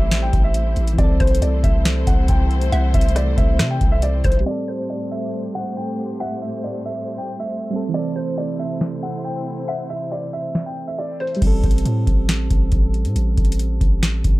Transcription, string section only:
0.00 0.94 A3 medium
0.00 0.94 E4 medium
0.00 0.95 G4 medium
0.00 0.94 C5 loud
0.98 4.43 C3 medium
0.98 4.43 A3 medium
0.98 4.43 E4 medium
0.98 4.43 C5 medium
4.46 7.91 A2 medium
4.46 11.38 A3 medium
4.46 7.91 G4 medium
4.46 7.91 C5 medium
7.94 11.38 C3 medium
7.94 11.38 E4 medium
7.94 11.38 C5 medium

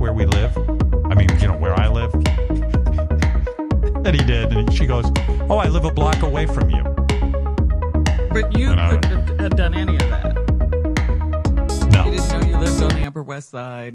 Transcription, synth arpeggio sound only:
0.08 0.11 D#5 medium
0.20 0.26 B4 medium
0.32 0.41 D#4 medium
0.44 0.48 D#5 medium
0.56 0.62 B4 medium
0.68 0.77 D#4 medium
0.81 0.84 D#5 medium
0.93 0.98 B4 medium
1.05 1.13 D#4 medium
1.17 1.20 D#5 medium
1.29 1.35 B4 medium
1.41 1.50 D#4 medium
1.53 1.57 D#5 medium
1.65 1.71 B4 medium
1.77 1.86 D#4 medium
1.89 1.93 D#5 medium
2.01 2.07 B4 medium
2.14 2.22 D#4 medium
2.26 2.29 D#5 medium
2.38 2.44 B4 medium
2.50 2.59 D#4 medium
2.62 2.65 D#5 medium
2.74 2.80 B4 medium
2.86 2.95 D#4 medium
2.98 3.02 D#5 medium
3.10 3.16 B4 medium
3.22 3.31 D#4 medium
3.35 3.38 D#5 medium
3.47 3.52 B4 medium
3.59 3.67 D#4 medium
3.71 3.74 C#5 medium
3.83 3.89 G#4 medium
3.95 4.04 C#4 medium
4.07 4.11 C#5 medium
4.19 4.25 G#4 medium
4.31 4.40 C#4 medium
4.43 4.47 C#5 medium
4.56 4.61 G#4 medium
4.68 4.76 C#4 medium
4.80 4.83 C#5 medium
4.92 4.98 G#4 medium
5.04 5.13 C#4 medium
5.16 5.19 C#5 medium
5.28 5.34 G#4 medium
5.40 5.49 C#4 medium
5.52 5.56 C#5 medium
5.64 5.70 G#4 medium
5.76 5.85 C#4 medium
5.89 5.92 C#5 medium
6.01 6.06 G#4 medium
6.13 6.21 C#4 medium
6.25 6.28 C#5 medium
6.37 6.43 G#4 medium
6.49 6.58 C#4 medium
6.61 6.65 C#5 medium
6.73 6.79 G#4 medium
6.85 6.94 C#4 medium
6.97 7.01 C#5 medium
7.09 7.15 G#4 medium
7.22 7.30 C#4 medium
7.34 7.37 C#5 medium
7.46 7.52 G#4 medium
7.58 7.67 D#4 medium
7.70 7.74 D#5 medium
7.82 7.88 B4 medium
7.94 8.03 D#4 medium
8.06 8.10 D#5 medium
8.18 8.24 B4 medium
8.30 8.39 D#4 medium
8.43 8.46 D#5 medium
8.55 8.60 B4 medium
8.67 8.75 D#4 medium
8.79 8.82 D#5 medium
8.91 8.97 B4 medium
9.03 9.12 D#4 medium
9.15 9.19 D#5 medium
9.27 9.33 B4 medium
9.39 9.48 D#4 medium
9.51 9.55 D#5 medium
9.64 9.69 B4 medium
9.76 9.84 D#4 medium
9.88 9.91 D#5 medium
10.00 10.06 B4 medium
10.12 10.21 D#4 medium
10.24 10.28 D#5 medium
10.36 10.42 B4 medium
10.48 10.57 D#4 medium
10.60 10.64 D#5 medium
10.72 10.78 B4 medium
10.85 10.93 D#4 medium
10.97 11.00 D#5 medium
11.09 11.14 B4 medium
11.21 11.29 D#4 medium
11.33 11.36 D#5 medium
11.45 11.54 C#4 medium
11.57 11.63 C#4 loud
11.69 11.75 G#4 medium
11.81 11.90 C#4 medium
11.93 11.99 C#4 loud
12.06 12.11 G#4 medium
12.18 12.26 C#4 medium
12.30 12.35 C#4 loud
12.42 12.48 G#4 medium
12.54 12.63 C#4 medium
12.66 12.72 C#4 loud
12.78 12.84 G#4 medium
12.90 12.99 C#4 medium

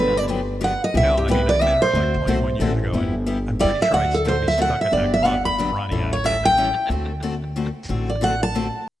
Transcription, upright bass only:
0.00 0.75 G1 medium
0.94 1.73 C2 loud
1.94 2.20 D2 medium
2.26 2.55 B1 medium
2.59 2.88 A1 medium
2.93 3.72 G1 loud
3.93 4.72 D2 medium
4.92 5.71 G1 medium
5.91 6.70 A1 medium
6.90 7.69 D2 loud
7.89 8.69 A1 medium

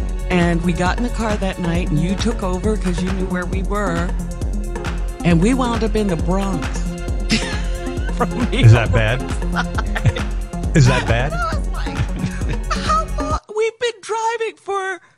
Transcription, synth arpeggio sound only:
0.31 0.36 F#3 medium
0.53 0.56 F#3 loud
0.64 0.69 F#3 loud
0.98 1.05 A3 medium
1.30 1.36 F#3 loud
1.64 1.69 F#3 medium
1.86 1.89 F#3 loud
1.97 2.02 F#3 loud
2.31 2.38 A3 medium
2.64 2.69 F#3 loud
2.98 3.02 F#3 medium
3.20 3.23 F#3 loud
3.31 3.36 F#3 loud
3.53 3.58 F3 loud
3.87 3.89 C4 loud
4.09 4.12 F3 loud
4.19 4.25 F3 loud
4.53 4.60 G#3 medium
4.86 4.91 F3 loud
5.20 5.23 C4 loud
5.42 5.45 F3 loud
5.53 5.58 F3 loud
5.87 5.94 G#3 medium
6.19 6.25 F3 loud
6.53 6.56 C4 loud
6.76 6.78 F3 loud
6.86 6.91 F3 loud
7.20 7.27 G#3 medium
7.53 7.58 F3 loud
7.87 7.89 C4 loud
8.09 8.12 F3 loud
8.19 8.24 F3 loud
8.53 8.60 G#3 medium
8.86 8.91 F3 loud
9.20 9.23 C4 loud
9.42 9.45 F3 loud
9.53 9.58 F3 loud
9.87 9.94 G#3 medium
10.19 10.22 G#3 medium
10.53 10.58 F3 loud
10.75 10.78 F#3 loud
10.86 10.91 F#3 loud
11.20 11.27 A3 medium
11.53 11.58 F#3 loud
11.87 11.89 C#4 loud
12.09 12.12 F#3 loud
12.19 12.25 F#3 loud
12.53 12.60 A3 medium
12.86 12.91 F#3 loud
13.20 13.23 C#4 loud

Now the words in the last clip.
And we got in the car that night, and you took over because you knew where we were, and we wound up in the Bronx. From the Is that bad? Side. Is that bad? We've been driving for